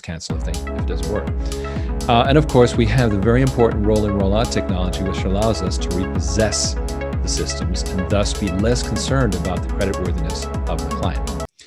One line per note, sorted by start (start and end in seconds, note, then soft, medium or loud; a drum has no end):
0.30 8.08 C#2 medium
0.30 8.06 C#3 medium
0.30 8.06 G#3 medium
0.30 0.42 B3 medium
0.30 8.06 C#4 medium
0.30 8.06 E4 medium
0.30 kick loud
0.42 0.52 C#4 medium
0.54 0.66 G#4 medium
0.54 open hi-hat medium
0.67 0.78 E5 medium
0.79 0.89 E4 medium
0.79 kick loud
0.91 1.01 B3 loud
1.03 1.13 B3 medium
1.03 open hi-hat medium
1.16 1.27 C#5 medium
1.27 1.33 G#4 medium
1.27 kick loud
1.40 1.49 C#4 medium
1.52 1.64 G#4 medium
1.52 open hi-hat loud
1.64 1.76 E5 medium
1.76 1.86 E4 medium
1.76 kick loud
1.89 1.98 B3 medium
2.01 2.11 B3 medium
2.01 open hi-hat loud
2.13 2.23 C#5 medium
2.25 2.37 B3 medium
2.25 kick loud
2.37 2.47 C#4 medium
2.49 2.61 G#4 medium
2.49 open hi-hat loud
2.62 2.73 E5 medium
2.74 2.84 E4 medium
2.74 kick loud
2.86 2.96 B3 medium
2.98 3.08 B3 medium
2.98 open hi-hat loud
3.11 3.22 C#5 medium
3.23 3.29 G#4 medium
3.23 kick loud
3.35 3.45 C#4 medium
3.47 3.59 G#4 medium
3.47 open hi-hat loud
3.60 3.71 E5 medium
3.71 3.81 E4 medium
3.71 kick loud
3.84 3.93 B3 medium
3.96 4.06 B3 medium
3.96 open hi-hat loud
4.08 4.18 C#5 medium
4.20 4.32 B3 medium
4.20 kick loud
4.33 4.42 C#4 medium
4.45 4.56 G#4 medium
4.45 open hi-hat loud
4.57 4.68 E5 medium
4.69 4.79 E4 medium
4.69 kick loud
4.81 4.91 B3 loud
4.93 5.03 B3 medium
4.93 open hi-hat loud
5.06 5.17 C#5 medium
5.18 5.24 G#4 medium
5.18 kick loud
5.30 5.40 C#4 medium
5.42 5.54 G#4 medium
5.42 open hi-hat loud
5.55 5.66 E5 medium
5.66 5.76 E4 medium
5.66 kick loud
5.79 5.88 B3 medium
5.91 6.01 B3 medium
5.91 open hi-hat loud
6.03 6.13 C#5 medium
6.15 6.27 B3 medium
6.15 kick loud
6.28 6.37 C#4 medium
6.40 6.52 G#4 medium
6.40 open hi-hat loud
6.52 6.63 E5 medium
6.64 6.74 E4 medium
6.64 kick loud
6.76 6.86 B3 loud
6.88 6.98 B3 medium
6.88 open hi-hat loud
7.01 7.12 C#5 medium
7.13 7.19 G#4 medium
7.13 kick loud
7.25 7.35 C#4 medium
7.37 7.49 G#4 medium
7.37 open hi-hat loud
7.50 7.61 E5 medium
7.62 7.72 E4 medium
7.62 kick loud
7.74 7.84 B3 medium
7.86 7.96 B3 medium
7.86 open hi-hat loud
7.98 8.08 C#5 medium
8.10 11.45 C#2 medium
8.10 11.45 A3 medium
8.10 8.22 B3 medium
8.10 11.45 B3 medium
8.10 11.45 C#4 medium
8.10 kick loud
8.10 closed hi-hat soft
8.23 8.32 C#4 medium
8.23 closed hi-hat soft
8.35 8.47 A4 medium
8.35 open hi-hat medium
8.47 8.59 E5 medium
8.47 closed hi-hat medium
8.59 8.69 E4 medium
8.59 kick loud
8.59 closed hi-hat soft
8.71 8.81 B3 medium
8.71 closed hi-hat soft
8.83 8.93 B3 medium
8.83 open hi-hat medium
8.96 9.07 C#5 medium
8.96 closed hi-hat medium
8.96 mid tom medium
9.08 9.14 A4 medium
9.08 kick loud
9.08 closed hi-hat soft
9.20 9.30 C#4 medium
9.20 closed hi-hat soft
9.32 9.42 B3 medium
9.32 mid tom medium
9.32 open hi-hat loud
9.45 9.56 E5 medium
9.45 closed hi-hat medium
9.57 9.67 E4 medium
9.57 kick loud
9.57 closed hi-hat medium
9.69 9.79 B3 loud
9.69 closed hi-hat soft
9.81 9.91 B3 medium
9.81 open hi-hat loud
9.94 10.03 C#5 medium
9.94 closed hi-hat medium
10.05 10.17 B3 medium
10.05 kick loud
10.05 closed hi-hat medium
10.18 10.28 C#4 medium
10.18 closed hi-hat soft
10.30 10.42 A4 medium
10.30 open hi-hat medium
10.42 10.54 E5 medium
10.42 closed hi-hat medium
10.54 10.64 E4 medium
10.54 kick loud
10.54 closed hi-hat medium
10.67 10.76 B3 loud
10.67 closed hi-hat soft
10.79 10.89 B3 medium
10.79 open hi-hat medium
10.91 11.02 C#5 medium
10.91 closed hi-hat medium
10.91 mid tom medium
11.03 11.09 A4 medium
11.03 kick loud
11.03 closed hi-hat soft
11.15 11.25 C#4 medium
11.15 closed hi-hat soft
11.27 11.37 B3 medium
11.27 mid tom medium
11.27 open hi-hat loud
11.40 11.45 E5 medium
11.40 closed hi-hat medium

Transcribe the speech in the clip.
cancel if they if it doesn't work. Uh, and of course, we have the very important roll in roll out technology, which allows us to repossess the systems and thus be less concerned about the creditworthiness of the client.